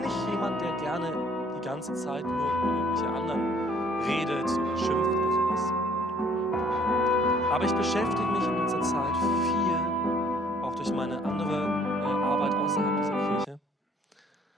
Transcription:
X:1
M:3/4
L:1/16
Q:1/4=82
K:Em
V:1 name="Cor anglais"
^D8- D2 z2 | B4 A4 G4 | c8- c2 z2 | B6 G2 F4 |
E8- E2 z2 | [K:G] D4 B4 A2 G2 |]
V:2 name="Grand piano"
B,,,2 [F,B,F]4 [F,B,F]4 [F,B,F]2 | E,,2 [G,B,E]4 [G,B,E]4 [G,B,E]2 | E,,2 [F,A,F]4 [F,A,F]4 [F,A,F]2 | ^D,,2 [A,B,F]2 E,,2 [G,B,E]2 B,,,2 [F,B,^D]2 |
E,,2 [G,B,E]4 [G,B,E]4 [G,B,E]2 | [K:G] G,, D, G, B, D B, G, D, G, D B, G, |]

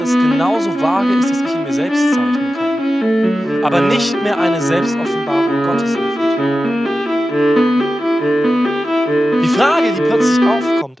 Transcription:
X:1
M:4/4
L:1/16
Q:1/4=67
K:Bm
V:1 name="Viola"
B, C E C B, C E C D B, C E C A, F, D, | C, ^A, G E C, A, G E C, A, G E C, A, G E | D, B, G E D, B, G E D, B, G E D, B, G E |]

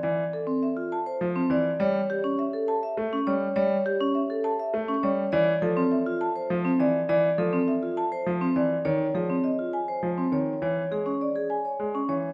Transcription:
X:1
M:3/4
L:1/16
Q:1/4=102
K:F
V:1 name="Marimba"
d z A z e z a z3 d z | ^c z G z e z a z3 c z | ^c z G z e z a z3 c z | d z A z e z a z3 d z |
d z A z e z a z3 d z | ^c z ^G z _e z ^g z3 c z | ^c z ^G z d z ^g z3 c z |]
V:2 name="Vibraphone"
z3 C z F z c z C z2 | z3 ^C z A z e z C z2 | z3 ^C z A z e z C z2 | z3 C z F z c z C z2 |
z3 C z F z c z C z2 | z3 ^B, z ^E z ^B z B, z2 | z3 ^C z ^G z ^c z C z2 |]
V:3 name="Grand piano" clef=bass
E, z6 z F, z E, z | G, z6 z A, z G, z | G, z6 z A, z G, z | E, z F, z4 z F, z E, z |
E, z F, z4 z F, z E, z | _E, z ^E, z4 z E, z _E, z | E, z ^G, z4 z G, z E, z |]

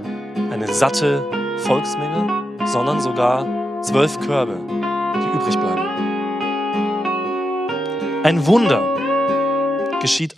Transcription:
X:1
M:4/4
L:1/16
Q:"Swing 16ths" 1/4=94
K:F#
V:1 name="Clean electric guitar"
z4 B4 A2 G4 F2 | E12 z2 E2 | F4 G4 G4 F4 | A4 z2 c2 c6 E2 |]
V:2 name="Steel-string acoustic guitar"
[C,G,B,E]2 [C,G,B,E]3 [G,B,E]3 [C,G,B,E]2 [C,G,B,E]3 [C,G,B,]3 | [C,G,B,E]2 [C,G,B,E]3 [G,B,E]3 [C,G,B,E]2 [C,G,B,E]3 [C,G,B,E]3 | [G,CFA]2 [F,G,CFA]3 [F,G,CFA]3 [G,CFA]2 [F,G,CFA]3 [CFA]3 | [D,A,C=G]2 [D,A,CG]3 [D,A,CG]3 [D,A,CG]2 [D,A,CG]3 [A,CG]3 |]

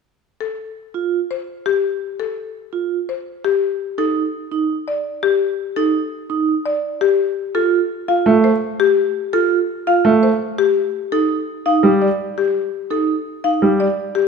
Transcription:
X:1
M:5/4
L:1/8
Q:1/4=168
K:Fmix
V:1 name="Marimba"
z2 A z4 c z G | z2 A z4 c z G | z2 A z4 d z G | z2 A z4 d z G |
z2 A z2 f z c z G | z2 A z2 f z c z G | z2 A z2 f z d z G | z2 A z2 f z d z G |]
V:2 name="Vibraphone"
z4 z F z4 | z4 z F z4 | z2 E z2 E z4 | z2 E z2 E z4 |
z2 F z2 F z4 | z2 F z2 F z4 | z2 E z2 E z4 | z2 E z2 E z4 |]
V:3 name="Grand piano" clef=bass
z8 z2 | z8 z2 | z8 z2 | z8 z2 |
z6 A, z3 | z6 A, z3 | z6 G, z3 | z6 G, z3 |]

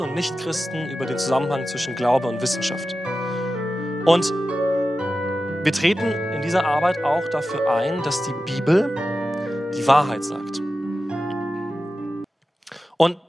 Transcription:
X:1
M:3/4
L:1/16
Q:1/4=60
K:Glyd
V:1 name="Clarinet"
F2 c2 ^A2 c2 d2 c2 | B2 A2 G2 A2 B2 z2 | c2 c2 B2 A2 G2 B2 | d2 _B2 G2 F2 =F2 G2 |]
V:2 name="Harp"
[^Acef^ab]4 [Fcf]8 | [dbd']6 [cc']2 [Bgb]4 | [Aea]6 [cc']2 [Bgb]4 | [_Bg_b]8 [_A=f_a]4 |]
V:3 name="Harp"
[^A,,CE] E, F, C E C F, E, F, C E F, | B,, F, A, D F A F D G,, G, E, B, | A,, A, E, C E C E C B,, B, G, D | _B,, _B, G, D G, G D G, B,, B, =F, D |]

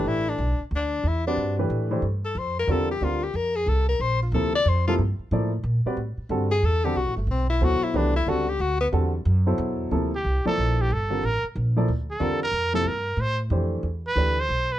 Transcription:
X:1
M:3/4
L:1/8
Q:"Swing" 1/4=183
K:Gdor
V:1 name="Trumpet"
z6 | z6 | z6 | z6 |
z6 | z6 | z6 | z6 |
z6 | z6 | z G2 A2 G | A2 B z3 |
z A2 B2 A | B2 c z3 | z =B2 c2 B |]
V:2 name="Tenor saxophone"
E D2 z D2 | E D2 z3 | z A c B A G | F G B _A =A B |
c F A d c F | z6 | z3 _A =A G | ^F A, C E F E |
D E ^F G F =B, | z6 | z6 | z6 |
z6 | z6 | z6 |]
V:3 name="Grand piano"
[E,A,DG=B]2 z4 | z [G,C^F=Bd]2 [E,A,DGB]2 [E,A,DGc] | z4 [D,G,CFB] z | [D,G,CFB] z4 z |
z2 [C,F,B,EA] z2 [C,F,B,EA] | z2 [F,B,EAd] z2 [G,C^F=Bd] | z2 [D,G,C^FA] z2 [D,G,CFA] | z4 [=B,,^F,EAc]2 |
[E,A,DG=B] z [D,G,C^FA] z3 | [D,G,C^FA] z2 [=B,,^F,EAc]3 | [C,F,B,EA] z2 [F,B,EAd]3 | z [D,G,CFB] z3 [F,B,EAd] |
z2 [D,G,CFB] z2 [C,F,B,EA] | z4 [E,A,DGc]2 | z2 [E,A,DG=B] z3 |]
V:4 name="Upright bass" clef=bass
A,,,2 =B,,, z D,,2 | E,,2 G,,2 A,,2 | G,,2 F,,2 E,,2 | D,,2 F,,2 C,,2 |
B,,,2 D,,2 F,,2 | G,, z A,,2 B,, z | A,, z G,,2 E,,2 | (3C,, A,,, G,,, =B,,,2 D,, z |
C,,2 ^C,,2 D,,2 | E,,2 ^F,,2 E,,2 | D,,2 C,, z B,,,2 | G,,,2 A,,, z B,,,2 |
D,,2 E,,2 F,,2 | G,,2 A,,2 F,,2 | E,,2 D,,2 =B,,,2 |]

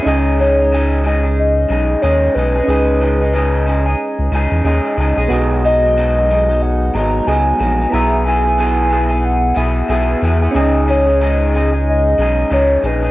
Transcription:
X:1
M:4/4
L:1/16
Q:"Swing 16ths" 1/4=92
K:C#dor
V:1 name="Soft synth lead"
z2 c4 z2 d4 c2 B2- | B8- B2 z6 | z2 d6 f2 a2 g4 | a2 g6 f2 e4 z2 |
z2 c4 z2 d4 c2 B2 |]
V:2 name="Synth keys"
[CDGd]16 | [CDGd]12 [CDGd]4 | [B,FGd]12 [B,FGd]4 | [B,EGe]12 [B,EGe]4 |
[CDGd]16 |]
V:3 name="Clean electric guitar"
[C,G,DG]2 [C,G,DG] [G,DG] [C,G,DG]2 [C,G,DG] [G,DG]3 [C,G,DG]2 [C,G,DG]2 [C,G,DG] [G,DG] | [C,G,DG]2 [C,G,DG] [G,DG] [C,G,DG]2 [C,G,DG] [G,DG]3 [C,G,DG]2 [C,G,DG]2 [C,G,DG] [G,DG] | [B,,F,G,D]2 [B,,F,G,D] [F,G,D] [B,,F,G,D]2 [B,,F,G,D] [F,G,D]3 [B,,F,G,D]2 [B,,F,G,D]2 [B,,F,G,D] [F,G,D] | [B,,B,EG]2 [B,,B,EG] [B,EG] [B,,B,EG]2 [B,,B,EG] [B,EG]3 [B,,B,EG]2 [B,,B,EG]2 [B,,B,EG] [B,EG] |
[C,G,DG]2 [C,G,DG] [G,DG] [C,G,DG]2 [C,G,DG] [G,DG]3 [C,G,DG]2 [C,G,DG]2 [C,G,DG] [G,DG] |]
V:4 name="Analog synth bass" clef=bass
C,,8- C,,2 B,,,2 D,,2 B,,,2 | C,,8 z C,, C,, E,, D,, z C,, B,,, | B,,,8- B,,,2 G,,,2 C,,2 A,,,2 | B,,,8- B,,,2 B,,,2 B,,,2 E,,2 |
C,,8- C,,2 B,,,2 C,,2 A,,,2 |]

